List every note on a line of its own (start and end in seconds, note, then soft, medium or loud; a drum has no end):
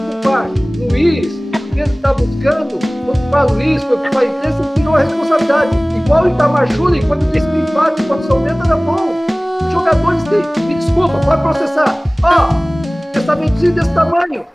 0.00 0.86 A3 medium
0.12 ride soft
0.22 0.89 F#3 medium
0.22 0.89 A3 medium
0.22 0.90 C#4 medium
0.22 0.55 F#4 loud
0.22 snare loud
0.22 hi-hat pedal medium
0.22 ride medium
0.26 0.88 D4 medium
0.44 muted fretless electric bass stroke soft
0.56 0.85 A1 medium
0.56 0.71 E4 loud
0.56 kick medium
0.56 ride soft
0.74 ride soft
0.87 1.18 E2 medium
0.87 1.93 G#3 medium
0.87 1.93 C4 medium
0.87 1.94 D4 medium
0.87 1.50 D4 medium
0.87 1.94 G4 loud
0.87 kick medium
0.87 ride medium
1.23 ride medium
1.54 2.01 C4 medium
1.54 snare loud
1.54 hi-hat pedal medium
1.54 ride medium
1.72 kick medium
1.85 kick medium
1.85 snare soft
1.85 ride soft
2.05 kick medium
2.05 snare soft
2.05 ride soft
2.16 2.47 A1 medium
2.16 2.65 G#3 medium
2.16 2.66 B3 medium
2.16 2.66 C#4 medium
2.16 2.67 E4 medium
2.16 kick loud
2.16 ride medium
2.51 3.50 B3 medium
2.51 snare soft
2.51 ride medium
2.70 ride soft
2.80 3.74 G#3 medium
2.80 3.75 B3 medium
2.80 3.75 C#4 medium
2.80 3.76 E4 medium
2.80 snare loud
2.80 hi-hat pedal medium
2.80 ride medium
3.02 muted fretless electric bass stroke soft
3.14 3.43 E1 medium
3.14 kick medium
3.14 ride soft
3.32 ride soft
3.48 3.76 B1 medium
3.48 4.80 C#4 medium
3.48 kick medium
3.48 ride medium
3.82 ride medium
4.12 snare loud
4.12 hi-hat pedal medium
4.12 ride medium
4.43 4.61 A1 medium
4.43 snare soft
4.43 ride medium
4.63 snare soft
4.63 ride soft
4.75 5.05 F#1 medium
4.75 5.24 G#3 medium
4.75 5.24 A3 medium
4.75 5.25 C#4 medium
4.75 6.08 E4 loud
4.75 5.25 E4 medium
4.75 kick loud
4.75 ride medium
5.09 snare soft
5.09 ride medium
5.28 ride soft
5.39 6.05 G#3 medium
5.39 6.04 A3 medium
5.39 6.06 C#4 medium
5.39 6.06 E4 medium
5.39 snare loud
5.39 hi-hat pedal medium
5.39 ride medium
5.60 muted fretless electric bass stroke soft
5.72 6.01 E1 medium
5.72 kick medium
5.72 ride medium
5.90 snare soft
5.90 ride soft
6.04 6.23 B1 loud
6.04 7.09 F#3 medium
6.04 7.10 A3 medium
6.04 6.77 B3 medium
6.04 7.11 D#4 medium
6.04 7.10 C5 medium
6.04 kick medium
6.04 ride medium
6.25 6.36 B1 medium
6.38 6.72 B2 medium
6.38 ride medium
6.57 ride soft
6.70 6.99 C2 medium
6.70 7.00 G#4 medium
6.70 snare loud
6.70 hi-hat pedal medium
6.70 ride medium
6.89 kick medium
7.01 7.31 D#2 medium
7.01 8.28 D#4 loud
7.01 7.32 F#4 medium
7.01 kick medium
7.01 snare soft
7.01 ride medium
7.21 kick medium
7.21 snare soft
7.21 ride soft
7.33 7.63 E2 medium
7.33 7.82 F#3 medium
7.33 7.82 G#3 medium
7.33 7.83 B3 medium
7.33 7.98 E4 medium
7.33 7.83 D#5 medium
7.33 kick loud
7.33 ride medium
7.67 snare soft
7.67 ride medium
7.86 ride soft
7.97 8.91 F#3 medium
7.97 8.91 G#3 medium
7.97 8.92 B3 medium
7.97 9.24 E4 medium
7.97 8.92 F#4 medium
7.97 snare loud
7.97 hi-hat pedal medium
7.97 ride medium
8.18 muted fretless electric bass stroke soft
8.30 8.59 B1 medium
8.30 8.62 E4 medium
8.30 kick medium
8.30 ride soft
8.49 ride soft
8.65 8.93 F#2 medium
8.65 9.30 E4 medium
8.65 kick medium
8.65 ride medium
8.98 ride medium
9.29 9.95 F#4 loud
9.29 snare loud
9.29 hi-hat pedal medium
9.29 ride medium
9.60 9.77 E2 medium
9.60 snare soft
9.60 ride soft
9.79 snare soft
9.79 ride soft
9.91 10.21 A1 medium
9.91 10.40 E3 medium
9.91 10.40 G3 medium
9.91 10.41 A#3 medium
9.91 10.42 C#4 medium
9.91 10.25 E4 loud
9.91 kick loud
9.91 ride medium
10.25 10.59 D4 medium
10.25 snare soft
10.25 ride medium
10.44 ride soft
10.55 11.49 E3 medium
10.55 11.49 G3 medium
10.55 11.50 A#3 medium
10.55 11.08 E4 loud
10.55 snare loud
10.55 hi-hat pedal medium
10.55 ride medium
10.59 11.51 E4 medium
10.76 muted fretless electric bass stroke soft
10.88 11.17 G1 medium
10.88 kick medium
10.88 ride medium
11.07 11.51 C#4 medium
11.07 ride soft
11.22 11.51 C#2 medium
11.22 kick medium
11.22 ride medium
11.54 12.01 C#4 loud
11.54 ride medium
11.86 snare loud
11.86 hi-hat pedal soft
11.86 ride medium
12.05 kick medium
12.17 kick medium
12.17 snare soft
12.17 ride medium
12.31 12.86 E4 loud
12.37 kick medium
12.37 snare soft
12.37 ride soft
12.49 12.79 D2 loud
12.49 12.98 E3 medium
12.49 12.98 F#3 medium
12.49 12.99 A3 medium
12.49 13.00 C#4 medium
12.49 kick loud
12.49 ride medium
12.84 13.19 C#4 medium
12.84 snare soft
12.84 ride medium
13.03 ride soft
13.14 14.07 E3 medium
13.14 14.08 F#3 medium
13.14 14.08 A3 medium
13.14 14.09 C#4 medium
13.14 snare loud
13.14 hi-hat pedal medium
13.14 ride medium
13.18 13.50 B3 medium
13.35 muted fretless electric bass stroke soft
13.47 13.76 A1 loud
13.47 13.83 A3 medium
13.47 kick medium
13.47 ride soft
13.66 ride soft
13.81 14.09 E2 medium
13.81 14.13 C#4 medium
13.81 kick medium
13.81 ride medium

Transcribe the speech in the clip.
culpar Luiz, em vez de estar buscando, foi culpar Luiz, foi culpar a imprensa, ele tirou a responsabilidade. Igual o Itamar Schulli, quando disse que o empate contra o São Bento era bom. Os jogadores têm. Me desculpa, pode processar. Ó, oh, pensamentozinho desse tamanho.